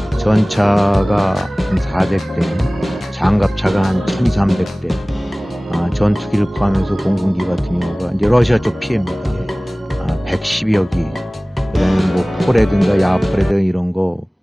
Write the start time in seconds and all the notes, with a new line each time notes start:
Already playing: F4
0.12 F#1 G#3 A#3 F4 F#4 C#5, kick, closed hi-hat, tambourine
0.34 A#3 F4 F#4 C#5, snare, closed hi-hat, tambourine
0.53 C#2, clap, closed hi-hat, tambourine
0.64 A#3 F4 F#4 G#4
0.77 G#4, snare, closed hi-hat, tambourine
0.94 B1 B2 A3 C#4 D#4 A4 B4, kick, closed hi-hat, tambourine
1.18 A3 C#4 D#4 B4 C#5, snare, closed hi-hat, tambourine
1.35 C#2, clap, closed hi-hat, tambourine
1.58 C2 A3 C#4 D#4 B4, kick, snare, closed hi-hat, tambourine
1.71 D#5
1.76 C#2 C#3 G#3 C#4 F4 C5 C#5, kick, closed hi-hat, tambourine
2.00 G#3 C#4 F4 C5, snare, closed hi-hat, tambourine
2.13 C#5
2.17 D#2 C5, clap, closed hi-hat, tambourine
2.28 G#3 C#4 F4 C5
2.41 C3 F3 D#4, snare, closed hi-hat, tambourine
2.59 C#2 G#3 C#4 F4 C5 C#5, kick, closed hi-hat, tambourine
2.82 G#3 C#4 F4 C5, snare, closed hi-hat, tambourine
3.00 C2, clap, closed hi-hat, tambourine
3.23 G#3 C#4 F4 G#4, kick, snare, closed hi-hat, tambourine
3.42 G#1 G#2 G#3 D#4 F#4 C5, kick, closed hi-hat, tambourine
3.65 F#3 G#3 A#3 C4 D#4 F#4 A#4 C5, snare, closed hi-hat, tambourine
3.83 C2 G#4, clap, closed hi-hat, tambourine
3.97 G#3 D#4 F#4 C5
4.06 F#4, snare, closed hi-hat, tambourine
4.25 D#2 G#3 D#4 F#4 D#5, kick, closed hi-hat, tambourine
4.49 F#3 G#3 A#3 C4 D#4 F#4 C5, snare, closed hi-hat, tambourine
4.67 F1, clap, closed hi-hat, tambourine
4.89 C2 G#3 D#4 F#4 C5, kick, snare, closed hi-hat, tambourine
5.08 C#2 C#3 F3 G#3 C#4 F4 C5, kick, crash
5.32 F3 C4 D#4, cross-stick, closed hi-hat
5.41 G#3 C#4 F4 A#4
5.49 C2 G#3 C4 D#4, closed hi-hat
5.73 G#3 C#4 F4 G#4, cross-stick, closed hi-hat
5.91 A#1 G#3 C#4 F4 C5, kick, closed hi-hat
6.15 G#3 C#4 F4 G#4, cross-stick, closed hi-hat
6.33 G#1 G#3 C4 F4, closed hi-hat
6.56 F1 G#3 C#4 F4 C5, kick, cross-stick, closed hi-hat
6.74 F#1 A3 C#4 D#4 F#4 G#4 C#5, kick, closed hi-hat
6.99 cross-stick, closed hi-hat
7.07 A3 D#4 F#4 G#4
7.16 A1 A3 C#4, closed hi-hat
7.39 G#3 A3 D#4 F#4 C#5, cross-stick, closed hi-hat
7.58 C#2 A3 D#4 F#4 D#5, kick, closed hi-hat
7.82 A3 D#4 F#4 C#5, cross-stick, closed hi-hat
8.00 C2, closed hi-hat
8.23 D2 A3 D#4 F#4 C#5, kick, cross-stick, closed hi-hat
8.42 D#2 D#3 F#3 A#3 C#4 D#4 F4 F#4 C#5, kick, closed hi-hat
8.65 cross-stick, closed hi-hat
8.74 A#3 D#4 F#4 C#5
8.83 C#2, closed hi-hat
9.07 A#3 D#4 F#4 D#5, cross-stick, closed hi-hat
9.24 C2 A#3 D#4 F#4 D#5, kick, closed hi-hat
9.47 A#3 D#4 F#4 C#5, cross-stick, closed hi-hat
9.66 A#1, closed hi-hat
9.89 A#3 D#4 F#4 C#5, kick, cross-stick, closed hi-hat
10.08 G#1 G#2 F#3 G#3 A#3 C#4 D#4 F#4 C#5, kick, closed hi-hat
10.32 cross-stick, closed hi-hat
10.40 G#3 D#4 F#4 C#5
10.50 A#1, closed hi-hat
10.72 G#3 D#4 F#4 C#5, cross-stick, closed hi-hat
10.90 A1 A2 G3 A3 B3 C#4 E4 G4 C#5, kick, closed hi-hat
11.14 A3 E4 G4 C#5, cross-stick, closed hi-hat
11.33 G1, closed hi-hat
11.56 C#2 A3 E4 G4 C#5, kick, cross-stick, closed hi-hat
11.74 D2 D3 E3 F#3 A3 C#4 D4 F#4 A4 C#5, kick, crash
11.80 F#3
11.99 C#4, snare, closed hi-hat
12.08 A3 C#4 D4 F#4 B4
12.17 A1 F#3 B3, closed hi-hat
12.27 A3 C#4 D4 F#4 B4
12.40 snare, closed hi-hat
12.56 C#2 C#3 F#3 A3 C#4 D4 F#4 D5, kick, closed hi-hat
12.81 snare, closed hi-hat
12.89 A3 C#4 D4 F#4 C#5
12.99 B1, closed hi-hat
13.22 F#1 A3 C#4 D4 F#4 C#5, kick, snare, closed hi-hat
13.40 G1 G2 E3 G3 A#3 D4 E4 G4 D5, kick, closed hi-hat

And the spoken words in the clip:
전차가 한 400대, 네. 장갑차가 한 1200대, 음. 아, 전투기를 포함해서 공군기 같은 경우가 이제 러시아 쪽 피해입니다. 예, 예. 아, 110여 기, 그 다음에 뭐 포레든가 야포레든 이런 거